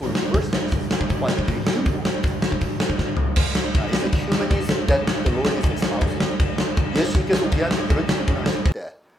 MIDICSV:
0, 0, Header, 1, 2, 480
1, 0, Start_track
1, 0, Tempo, 377834
1, 432, Time_signature, 4, 2, 24, 8
1, 11079, End_track
2, 0, Start_track
2, 0, Title_t, "Drums"
2, 193, Note_on_c, 9, 38, 101
2, 320, Note_off_c, 9, 38, 0
2, 434, Note_on_c, 9, 46, 60
2, 435, Note_on_c, 9, 36, 106
2, 562, Note_off_c, 9, 36, 0
2, 562, Note_off_c, 9, 46, 0
2, 671, Note_on_c, 9, 38, 111
2, 798, Note_off_c, 9, 38, 0
2, 911, Note_on_c, 9, 46, 58
2, 917, Note_on_c, 9, 36, 102
2, 1038, Note_off_c, 9, 46, 0
2, 1044, Note_off_c, 9, 36, 0
2, 1153, Note_on_c, 9, 38, 106
2, 1280, Note_off_c, 9, 38, 0
2, 1281, Note_on_c, 9, 36, 86
2, 1394, Note_on_c, 9, 46, 53
2, 1401, Note_off_c, 9, 36, 0
2, 1401, Note_on_c, 9, 36, 91
2, 1521, Note_off_c, 9, 46, 0
2, 1528, Note_off_c, 9, 36, 0
2, 1632, Note_on_c, 9, 38, 103
2, 1759, Note_off_c, 9, 38, 0
2, 1761, Note_on_c, 9, 36, 83
2, 1878, Note_on_c, 9, 46, 49
2, 1884, Note_off_c, 9, 36, 0
2, 1884, Note_on_c, 9, 36, 90
2, 2005, Note_off_c, 9, 46, 0
2, 2011, Note_off_c, 9, 36, 0
2, 2116, Note_on_c, 9, 38, 107
2, 2243, Note_off_c, 9, 38, 0
2, 2358, Note_on_c, 9, 46, 54
2, 2364, Note_on_c, 9, 36, 110
2, 2486, Note_off_c, 9, 46, 0
2, 2492, Note_off_c, 9, 36, 0
2, 2607, Note_on_c, 9, 38, 106
2, 2734, Note_off_c, 9, 38, 0
2, 2837, Note_on_c, 9, 46, 54
2, 2846, Note_on_c, 9, 36, 109
2, 2964, Note_off_c, 9, 46, 0
2, 2973, Note_off_c, 9, 36, 0
2, 3078, Note_on_c, 9, 38, 104
2, 3204, Note_on_c, 9, 36, 80
2, 3205, Note_off_c, 9, 38, 0
2, 3316, Note_on_c, 9, 46, 57
2, 3323, Note_off_c, 9, 36, 0
2, 3323, Note_on_c, 9, 36, 97
2, 3443, Note_off_c, 9, 46, 0
2, 3450, Note_off_c, 9, 36, 0
2, 3558, Note_on_c, 9, 38, 108
2, 3680, Note_on_c, 9, 36, 83
2, 3685, Note_off_c, 9, 38, 0
2, 3789, Note_on_c, 9, 38, 57
2, 3801, Note_off_c, 9, 36, 0
2, 3801, Note_on_c, 9, 36, 89
2, 3916, Note_off_c, 9, 38, 0
2, 3928, Note_off_c, 9, 36, 0
2, 4022, Note_on_c, 9, 43, 82
2, 4149, Note_off_c, 9, 43, 0
2, 4268, Note_on_c, 9, 49, 125
2, 4268, Note_on_c, 9, 57, 67
2, 4279, Note_on_c, 9, 36, 123
2, 4395, Note_off_c, 9, 49, 0
2, 4395, Note_off_c, 9, 57, 0
2, 4406, Note_off_c, 9, 36, 0
2, 4512, Note_on_c, 9, 38, 118
2, 4639, Note_off_c, 9, 38, 0
2, 4758, Note_on_c, 9, 57, 68
2, 4762, Note_on_c, 9, 36, 119
2, 4885, Note_off_c, 9, 57, 0
2, 4889, Note_off_c, 9, 36, 0
2, 4995, Note_on_c, 9, 38, 118
2, 5122, Note_off_c, 9, 38, 0
2, 5240, Note_on_c, 9, 57, 60
2, 5246, Note_on_c, 9, 36, 113
2, 5367, Note_off_c, 9, 57, 0
2, 5373, Note_off_c, 9, 36, 0
2, 5485, Note_on_c, 9, 38, 117
2, 5612, Note_off_c, 9, 38, 0
2, 5727, Note_on_c, 9, 36, 114
2, 5727, Note_on_c, 9, 57, 64
2, 5854, Note_off_c, 9, 36, 0
2, 5854, Note_off_c, 9, 57, 0
2, 5958, Note_on_c, 9, 38, 112
2, 6085, Note_off_c, 9, 38, 0
2, 6202, Note_on_c, 9, 57, 64
2, 6206, Note_on_c, 9, 36, 122
2, 6329, Note_off_c, 9, 57, 0
2, 6333, Note_off_c, 9, 36, 0
2, 6447, Note_on_c, 9, 38, 121
2, 6574, Note_off_c, 9, 38, 0
2, 6681, Note_on_c, 9, 57, 65
2, 6685, Note_on_c, 9, 36, 117
2, 6808, Note_off_c, 9, 57, 0
2, 6812, Note_off_c, 9, 36, 0
2, 6919, Note_on_c, 9, 38, 116
2, 7047, Note_off_c, 9, 38, 0
2, 7155, Note_on_c, 9, 57, 68
2, 7165, Note_on_c, 9, 36, 119
2, 7282, Note_off_c, 9, 57, 0
2, 7292, Note_off_c, 9, 36, 0
2, 7398, Note_on_c, 9, 38, 121
2, 7525, Note_off_c, 9, 38, 0
2, 7634, Note_on_c, 9, 57, 67
2, 7645, Note_on_c, 9, 36, 115
2, 7761, Note_off_c, 9, 57, 0
2, 7772, Note_off_c, 9, 36, 0
2, 7882, Note_on_c, 9, 38, 106
2, 8009, Note_off_c, 9, 38, 0
2, 8127, Note_on_c, 9, 57, 73
2, 8128, Note_on_c, 9, 36, 125
2, 8254, Note_off_c, 9, 57, 0
2, 8255, Note_off_c, 9, 36, 0
2, 8363, Note_on_c, 9, 38, 110
2, 8490, Note_off_c, 9, 38, 0
2, 8600, Note_on_c, 9, 57, 68
2, 8604, Note_on_c, 9, 36, 117
2, 8727, Note_off_c, 9, 57, 0
2, 8731, Note_off_c, 9, 36, 0
2, 8838, Note_on_c, 9, 38, 109
2, 8965, Note_off_c, 9, 38, 0
2, 9081, Note_on_c, 9, 36, 119
2, 9081, Note_on_c, 9, 57, 64
2, 9208, Note_off_c, 9, 36, 0
2, 9208, Note_off_c, 9, 57, 0
2, 9314, Note_on_c, 9, 38, 107
2, 9441, Note_off_c, 9, 38, 0
2, 9550, Note_on_c, 9, 57, 67
2, 9559, Note_on_c, 9, 36, 108
2, 9677, Note_off_c, 9, 57, 0
2, 9686, Note_off_c, 9, 36, 0
2, 9793, Note_on_c, 9, 38, 119
2, 9920, Note_off_c, 9, 38, 0
2, 10040, Note_on_c, 9, 36, 123
2, 10042, Note_on_c, 9, 57, 68
2, 10167, Note_off_c, 9, 36, 0
2, 10169, Note_off_c, 9, 57, 0
2, 10278, Note_on_c, 9, 38, 123
2, 10405, Note_off_c, 9, 38, 0
2, 10513, Note_on_c, 9, 57, 65
2, 10518, Note_on_c, 9, 36, 118
2, 10640, Note_off_c, 9, 57, 0
2, 10645, Note_off_c, 9, 36, 0
2, 10747, Note_on_c, 9, 38, 115
2, 10874, Note_off_c, 9, 38, 0
2, 10995, Note_on_c, 9, 57, 66
2, 10996, Note_on_c, 9, 36, 124
2, 11079, Note_off_c, 9, 36, 0
2, 11079, Note_off_c, 9, 57, 0
2, 11079, End_track
0, 0, End_of_file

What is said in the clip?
will reverse that. He says, What do you want? Now, is it humanism that the Lord is espousing? 예수님께서 우리한테 그런 질문을 하실 때,